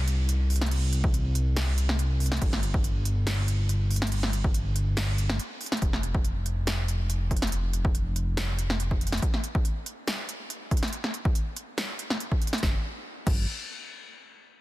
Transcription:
Already playing: C2
0.08 closed hi-hat
0.29 closed hi-hat
0.50 open hi-hat
0.56 closed hi-hat
0.61 snare, closed hi-hat
0.66 closed hi-hat
0.71 closed hi-hat, crash
0.93 closed hi-hat
1.04 kick
1.14 closed hi-hat
1.35 closed hi-hat
1.57 snare, closed hi-hat, crash
1.78 closed hi-hat
1.89 snare
1.99 closed hi-hat
2.20 open hi-hat
2.26 closed hi-hat
2.32 snare, closed hi-hat
2.37 closed hi-hat
2.42 G1, kick, closed hi-hat, crash
2.53 snare
2.63 closed hi-hat
2.74 kick
2.84 closed hi-hat
3.05 closed hi-hat
3.27 snare, closed hi-hat, crash
3.48 closed hi-hat
3.69 closed hi-hat
3.91 open hi-hat
3.96 closed hi-hat
4.02 snare, closed hi-hat
4.07 closed hi-hat
4.12 closed hi-hat, crash
4.23 snare
4.33 closed hi-hat
4.44 kick
4.54 closed hi-hat
4.76 closed hi-hat
4.97 snare, closed hi-hat, crash
5.18 closed hi-hat
5.30 snare
5.40 closed hi-hat
5.61 open hi-hat
5.66 closed hi-hat
5.72 snare, closed hi-hat
5.77 closed hi-hat
5.82 F1, kick, closed hi-hat
5.93 snare
6.03 closed hi-hat
6.15 kick
6.25 closed hi-hat
6.46 closed hi-hat
6.67 snare, closed hi-hat
6.88 closed hi-hat
7.10 closed hi-hat
7.31 kick, closed hi-hat
7.37 closed hi-hat
7.42 snare, closed hi-hat
7.47 closed hi-hat
7.52 closed hi-hat
7.74 closed hi-hat
7.85 kick
7.95 closed hi-hat
8.16 closed hi-hat
8.37 snare, closed hi-hat
8.59 closed hi-hat
8.70 snare
8.80 closed hi-hat
8.91 kick
9.01 closed hi-hat
9.07 closed hi-hat
9.12 snare, closed hi-hat
9.17 closed hi-hat
9.22 kick, closed hi-hat
9.34 snare
9.44 closed hi-hat
9.55 kick
9.65 closed hi-hat
9.86 closed hi-hat
10.08 snare, closed hi-hat
10.29 closed hi-hat
10.50 closed hi-hat
10.71 kick, closed hi-hat
10.77 closed hi-hat
10.83 snare, closed hi-hat
10.88 closed hi-hat
10.93 closed hi-hat
11.04 snare
11.14 closed hi-hat
11.25 kick
11.35 closed hi-hat
11.57 closed hi-hat
11.78 snare, closed hi-hat
11.99 closed hi-hat
12.10 snare
12.20 closed hi-hat
12.32 kick
12.42 closed hi-hat
12.47 closed hi-hat
12.53 snare, closed hi-hat
12.58 closed hi-hat
12.63 G1, kick, snare
13.27 G1, kick, crash

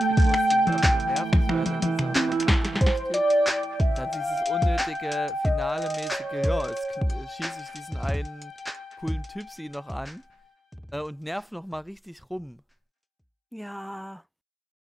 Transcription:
Already playing: G5
0.01 A3, closed hi-hat
0.17 kick, closed hi-hat
0.20 closed hi-hat
0.22 closed hi-hat
0.24 closed hi-hat
0.27 closed hi-hat
0.29 closed hi-hat
0.31 finger snap, closed hi-hat
0.34 closed hi-hat
0.50 closed hi-hat
0.67 E3, closed hi-hat, high tom
0.72 closed hi-hat
0.78 closed hi-hat
0.83 E3, kick, clap
1.00 closed hi-hat
1.16 closed hi-hat
1.33 finger snap, kick, high tom
1.49 E3, finger snap, high tom
1.66 E3, closed hi-hat, high tom
1.82 E3, closed hi-hat, high tom
1.99 finger snap, closed hi-hat, mid tom
2.15 E3, clap, closed hi-hat, mid tom
2.32 E4, finger snap, closed hi-hat
2.40 finger snap, closed hi-hat
2.48 E3, kick, snare
2.54 finger snap
2.65 snare, closed hi-hat
2.76 snare
2.81 C5 G5, kick, closed hi-hat
2.87 snare
2.98 closed hi-hat
3.14 D5, closed hi-hat
3.30 closed hi-hat
3.47 clap, closed hi-hat
3.63 closed hi-hat
3.80 E5, kick, closed hi-hat
3.96 closed hi-hat
4.13 F5, closed hi-hat
4.38 closed hi-hat
4.46 closed hi-hat
4.62 kick, closed hi-hat
4.79 G5, clap, closed hi-hat
4.95 closed hi-hat
5.12 closed hi-hat
5.28 closed hi-hat
5.45 D#5, kick, closed hi-hat
5.61 closed hi-hat
5.69 closed hi-hat
5.78 closed hi-hat
5.82 closed hi-hat
5.86 closed hi-hat
5.90 closed hi-hat
5.94 closed hi-hat
5.98 closed hi-hat
6.02 closed hi-hat
6.07 closed hi-hat
6.11 C#5, clap
6.44 kick, closed hi-hat
6.60 closed hi-hat
6.64 closed hi-hat
6.68 closed hi-hat
6.72 closed hi-hat
6.77 closed hi-hat
6.81 closed hi-hat
6.85 closed hi-hat
6.89 closed hi-hat
6.93 closed hi-hat
7.01 kick
7.10 closed hi-hat
7.43 clap, closed hi-hat
7.59 closed hi-hat
7.75 closed hi-hat
7.92 kick, closed hi-hat
8.03 kick, closed hi-hat
8.08 kick, closed hi-hat
8.14 kick, closed hi-hat
8.25 closed hi-hat
8.41 closed hi-hat
8.58 closed hi-hat
8.66 clap
8.74 closed hi-hat
8.91 closed hi-hat
9.07 kick, closed hi-hat
9.24 closed hi-hat
9.40 closed hi-hat
9.57 closed hi-hat
9.73 closed hi-hat
9.90 kick, closed hi-hat
10.06 clap, closed hi-hat
10.09 closed hi-hat
10.12 closed hi-hat
10.15 closed hi-hat
10.17 closed hi-hat
10.20 closed hi-hat
10.23 closed hi-hat
10.72 kick, closed hi-hat
10.78 kick
10.83 kick
10.89 kick, closed hi-hat
10.94 kick
11.00 kick
11.05 closed hi-hat
11.22 closed hi-hat
11.38 clap, closed hi-hat
11.55 closed hi-hat
11.71 kick, closed hi-hat
11.88 closed hi-hat
12.04 closed hi-hat
12.21 closed hi-hat
12.37 kick, closed hi-hat
12.70 clap, closed hi-hat
12.87 closed hi-hat
12.89 closed hi-hat
12.91 closed hi-hat
12.94 closed hi-hat
12.96 closed hi-hat
12.98 closed hi-hat
13.01 closed hi-hat
13.03 closed hi-hat
13.19 kick, closed hi-hat

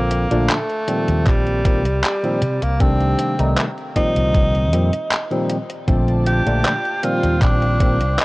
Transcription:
Already playing: A#1 A#2 D3 F3 A#3 C4 A4
0.11 closed hi-hat
0.31 A#1 A#2 D3 F3 A3 D4, closed hi-hat
0.50 A3, clap, closed hi-hat
0.70 closed hi-hat
0.87 A#2 D#3 F3 G3 C4, closed hi-hat
1.08 D#2, closed hi-hat
1.27 A#1 G3, kick, clap, closed hi-hat
1.47 closed hi-hat
1.64 A#2 D#3 F3 G3 C4, kick, closed hi-hat
1.85 C2, closed hi-hat
2.03 G3, clap, closed hi-hat
2.23 A#2 D#3 F3 G3 C4, closed hi-hat
2.42 C3, closed hi-hat
2.62 C2 A#3, closed hi-hat
2.80 C3 D#3 G3 A3 C4 D4, kick, closed hi-hat
3.01 closed hi-hat
3.19 closed hi-hat
3.38 C2 C3 D#3 G3 A3 D#4, closed hi-hat
3.57 clap, closed hi-hat
3.78 closed hi-hat
3.95 A#2 D#3 F3 G3 C4 D#4, kick, closed hi-hat
4.16 C2, closed hi-hat
4.34 kick, closed hi-hat
4.54 closed hi-hat
4.72 F2 A#2 D#3 F3 G3 C4, closed hi-hat
4.93 closed hi-hat
5.11 clap, closed hi-hat
5.30 A#2 D#3 F3 G3 C4, closed hi-hat
5.50 closed hi-hat
5.70 closed hi-hat
5.87 A#1 A#2 D3 F3 A3 C4 F4 D5 A5, kick, closed hi-hat
6.08 closed hi-hat
6.27 G4, closed hi-hat
6.46 A#1 A#2 D3 F3 A3 D4, closed hi-hat
6.65 clap, closed hi-hat
6.85 closed hi-hat
7.03 A#2 D#3 F3 G3 C4 F4 C5 F5 G5, closed hi-hat
7.24 D#2, closed hi-hat
7.42 A#1 D4, kick, clap, closed hi-hat
7.62 closed hi-hat
7.80 A#2 D#3 F3 G3 C4, kick, closed hi-hat
8.01 C2, closed hi-hat
8.19 D#4, clap, closed hi-hat

